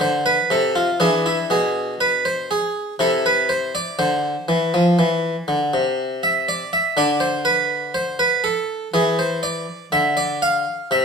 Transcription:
Already playing: E4
0.00 D3 C5
0.26 B4
0.50 C3 A4
0.76 F4
1.00 E3 D4 G#4
1.26 E4
1.50 B2 G#4
2.01 B4
2.25 C5
2.51 G#4
2.99 C3 E4 A4
3.26 B4
3.49 C5
3.75 D5
3.99 D3 C5
4.48 E3
4.74 F3
4.99 E3
5.48 D3
5.74 C3
6.23 E5
6.48 D5
6.73 E5
6.97 D3 D4 D5
7.20 C5
7.45 B4
7.94 C5
8.19 B4
8.44 A4
8.94 E3 G#4
9.19 C5
9.43 D5
9.92 D3 E5
10.17 D5
10.42 F5
10.91 C3 E5

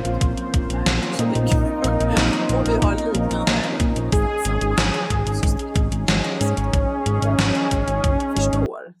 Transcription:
Already playing: A#3 C4 C#4 F4 C5
0.05 A#1, closed hi-hat
0.21 A#1, kick, closed hi-hat
0.37 closed hi-hat
0.54 A#1, kick, closed hi-hat
0.70 A#1, closed hi-hat
0.86 A#1, snare, closed hi-hat
1.03 closed hi-hat
1.19 A#2 D#4, closed hi-hat
1.35 A#1, closed hi-hat
1.52 A#1 A#4, kick, closed hi-hat
1.84 A#1, closed hi-hat
2.00 A#1, closed hi-hat
2.17 A#1, snare, closed hi-hat
2.33 closed hi-hat
2.49 A#1, closed hi-hat
2.66 A#1, closed hi-hat
2.82 A#1, kick, closed hi-hat
2.98 closed hi-hat
3.15 A#1, closed hi-hat
3.31 A#1, closed hi-hat
3.47 A#1, snare, closed hi-hat
3.63 closed hi-hat
3.80 A#2, kick, closed hi-hat
3.96 A#1, closed hi-hat
4.12 G#1 D#4 G#4, kick, closed hi-hat
4.45 G#1, closed hi-hat
4.61 G#1, closed hi-hat
4.78 G#1, snare, closed hi-hat
4.94 closed hi-hat
5.10 G#1, kick, closed hi-hat
5.27 G#1, closed hi-hat
5.43 G#1, kick, closed hi-hat
5.59 closed hi-hat
5.76 G#1, kick, closed hi-hat
5.92 G#1, closed hi-hat
6.08 G#1, snare, closed hi-hat
6.25 closed hi-hat
6.41 G#2 C#4, closed hi-hat
6.57 G#1, closed hi-hat
6.73 G#1, kick, closed hi-hat
7.06 G#1, closed hi-hat
7.22 G#1, closed hi-hat
7.39 G#1, snare, closed hi-hat
7.55 closed hi-hat
7.71 G#1, kick, closed hi-hat
7.88 G#1, closed hi-hat
8.04 F#1, kick, closed hi-hat
8.20 closed hi-hat
8.36 G#1, closed hi-hat
8.53 G#1, closed hi-hat

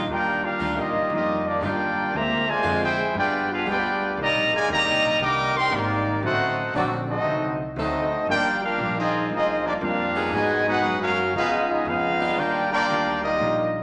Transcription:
0.07 D#2 D#3 G3 A#3 D4 F4 G4 A#4 D5
0.12 F4 G5
0.42 A#3 D4 F4 G4 A#4 F5, muted upright bass stroke
0.59 D2 D#3 G3 D4 F4
0.76 A#1 G3 A#3 D#4 F4 G4 D#5
0.93 G1
1.10 F2 D#3 G3 A#3 D4 D#4 F4
1.14 A#3 G4 D#5
1.46 G3 A#3 D4 F4 G4 D5
1.61 G2 D#3 G3 A#3 D4 F4 G4 A#4 D5 G5
2.12 D2 D3 G#3 A#3 C4 F4 G4 C5 E5 A#5
2.48 C3 F3 G#3 F4 C5 D5 G#5
2.63 F2 D3 G#3 C4 F4
2.83 E4 G#4 C5 G5
3.14 G2 G3 B3 D4 F4 G4 G#4
3.18 B4 D5 G5
3.51 B3 D4 F4 G#4 B4 F5
3.66 D2 F3 G3 G#3 B3 D4 F4 G4 G#4 B4 D5 G5
4.17 C2 C3 D#3 G3 A#3 D4 G4 D5 D#5 A#5
4.35 A#1
4.51 G1 G#3 F4 A#4 D5 G#5
4.68 D#2 C3 D#3 G3 A#3 D4 G4 D5 D#5 A#5
4.86 C2
5.03 A#1
5.19 C2 C3 D3 D#3 G3 A#3 D4 A#4 D#5 G5 D6
5.55 D#3 G3 C4 A#4 D#5 G5 C6
5.71 G#1 C3 D#3 G3 A#3 C4 D4 D#4 G4 A#4 D5
6.23 A1 D3 F#3 A3 C4 D#4 F#4 A4 C5 F#5
6.73 A#1 D3 D#3 F#3 A3 C4 D4 D#4 F#4 A4 D5
7.08 A3 C4 D#4 F#4 A4 D#5
7.25 C2 D3 F#3 C4 D#4
7.76 D2 D3 D#3 F#3 A3 C4 D4 D#4 F#4 A4 D#5
8.27 G1 G2 F3 A#3 D4 F4 G4 A#4 D5 G5
8.63 A#3 D4 F4 G4 A#4 F5
8.78 A#1 G2 F3 A#3 D4
8.97 C4 D#4 F4 G#4 D#5
9.29 D2 G2 F3 A#3 D4 D#4
9.34 C4 F4 G#4 D#5
9.65 F3 A#3 D4 F4 G4 D5
9.81 F2 G2 F3 A#3 D4 F4 G4 A#4 F5
10.15 F#3 B3 D#4 G#4
10.31 G#2 B2 D#3 F#3 G#3 B3 D#4 F#4 B4 D#5 G#5
10.67 B3 D#4 F#4 G#4 B4 F#5
10.82 F#2 G#2 F#3 B3 D#4
11.01 C#4 F#4 A#4 F5
11.33 C#2 C#3 F3 G#3 B3 D#4 F4 G#4 B4 F5
11.69 G#3 B3 D#4 F4 G#4 D#5
11.85 F2 C#3 F3 G#3 B3 D#4 F4 G#4 B4 F5
12.20 D#3 G3 D4 F4
12.36 D#2 D#3 G3 A#3 D4 F4 G4 A#4 D5 G5
12.72 A#3 D4 F4 G4 A#4 D5 G5
12.88 D2 D#3 G3 D4 F4
13.23 G3 A#3 D#4 F4 G4 D#5
13.39 A#1 D#3 G3 D4 F4

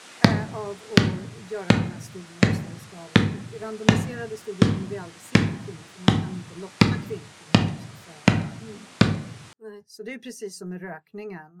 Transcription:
0.24 kick
0.97 kick
1.70 kick
2.43 kick
3.16 kick
3.89 kick
4.62 kick
5.35 kick
6.08 kick
6.81 kick
7.55 kick
8.28 kick
9.01 kick

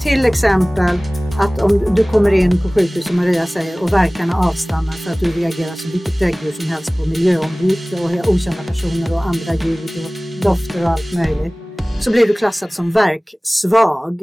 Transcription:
Already playing: C2 D3 A3 F#4
0.05 shaker
0.22 D2, shaker
0.33 D2, kick, closed hi-hat, shaker
0.50 closed hi-hat
0.60 F#3 A3 D4 F#4, shaker
0.76 D2, kick, shaker
0.88 snare, closed hi-hat, shaker
1.04 closed hi-hat
1.14 shaker
1.31 D2, closed hi-hat, shaker
1.42 closed hi-hat, shaker
1.59 D2 F#3 A3 D4 A4, closed hi-hat
1.69 D2, kick, shaker
1.86 F#3 A3 D4 F#4, shaker
1.97 snare, closed hi-hat, shaker
2.13 F#3 A3 D4 B4, closed hi-hat
2.24 D2 F#3 A3 D4 A4, shaker
2.40 F#1, closed hi-hat, shaker
2.51 E3 D4 G4, kick, open hi-hat, shaker
2.68 open hi-hat
2.78 open hi-hat, shaker
2.95 open hi-hat, shaker
3.06 snare, open hi-hat, shaker
3.23 open hi-hat
3.33 cross-stick, open hi-hat, shaker
3.49 open hi-hat, shaker
3.60 open hi-hat, shaker
3.77 cross-stick, open hi-hat
3.87 kick, open hi-hat, shaker
4.05 open hi-hat, shaker
4.15 snare, open hi-hat, shaker
4.31 kick, cross-stick, open hi-hat
4.42 open hi-hat, shaker
4.59 open hi-hat, shaker
4.69 kick, open hi-hat, shaker
4.86 open hi-hat
4.92 open hi-hat
4.97 shaker
5.13 kick, open hi-hat, shaker
5.24 snare, open hi-hat, shaker
5.41 open hi-hat
5.51 open hi-hat, shaker
5.67 open hi-hat, shaker
5.79 open hi-hat, shaker
5.95 open hi-hat
6.06 kick, open hi-hat, shaker
6.22 open hi-hat, shaker
6.33 snare, open hi-hat, shaker
6.50 open hi-hat
6.60 open hi-hat, shaker
6.77 open hi-hat, shaker
6.87 D3 A3 F#4, kick, open hi-hat, shaker
7.04 open hi-hat
7.15 open hi-hat, shaker
7.31 open hi-hat, shaker
7.42 snare, open hi-hat, shaker
7.59 open hi-hat
7.69 cross-stick, open hi-hat, shaker
7.86 open hi-hat, shaker
7.97 open hi-hat, shaker
8.13 cross-stick, open hi-hat
8.24 kick, open hi-hat, shaker
8.40 open hi-hat, shaker
8.51 snare, open hi-hat, shaker
8.68 kick, cross-stick, open hi-hat
8.78 open hi-hat, shaker
8.95 open hi-hat, shaker
9.06 kick, open hi-hat, shaker
9.22 open hi-hat
9.33 open hi-hat, shaker
9.50 kick, open hi-hat, shaker
9.60 snare, open hi-hat, shaker
9.77 open hi-hat
9.87 open hi-hat, shaker
10.04 open hi-hat, shaker
10.15 open hi-hat, shaker
10.32 open hi-hat
10.42 kick, open hi-hat, shaker
10.59 open hi-hat, shaker
10.70 snare, open hi-hat, shaker
10.86 kick, open hi-hat
10.96 open hi-hat, shaker
11.12 open hi-hat, shaker
11.24 E1 E3 G3 B3 D4 F#4 G4, kick, snare
11.79 E1 G3 B3 D4 F#4, kick, crash

